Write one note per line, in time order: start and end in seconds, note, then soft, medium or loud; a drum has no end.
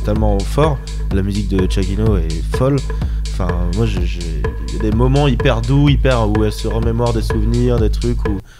0.00 5.85 G#1 medium
0.16 kick loud
0.40 open hi-hat medium
0.63 kick loud
0.63 cross-stick medium
0.87 open hi-hat medium
1.11 kick loud
1.35 open hi-hat medium
1.59 kick loud
1.59 cross-stick medium
1.82 open hi-hat medium
2.06 kick loud
2.30 open hi-hat medium
2.54 kick loud
2.54 cross-stick medium
2.78 open hi-hat medium
2.90 cross-stick soft
3.02 kick loud
3.25 open hi-hat medium
3.49 kick loud
3.49 cross-stick medium
3.73 open hi-hat medium
3.97 kick loud
4.21 open hi-hat medium
4.44 kick loud
4.44 cross-stick medium
4.68 open hi-hat medium
4.80 cross-stick soft
4.92 kick loud
5.16 open hi-hat medium
5.40 kick loud
5.40 cross-stick medium
5.64 open hi-hat medium
5.87 8.40 G#1 medium
5.87 kick loud
6.11 open hi-hat medium
6.35 kick loud
6.35 cross-stick medium
6.59 open hi-hat medium
6.71 cross-stick soft
6.83 kick loud
7.06 open hi-hat medium
7.30 kick loud
7.30 cross-stick medium
7.54 open hi-hat medium
7.78 kick loud
8.02 open hi-hat medium
8.25 kick loud
8.25 cross-stick medium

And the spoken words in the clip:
tellement fort la musique de Chakino est folle enfin moi il y a des moments hyper doux hyper où elle se remémore des souvenirs des trucs où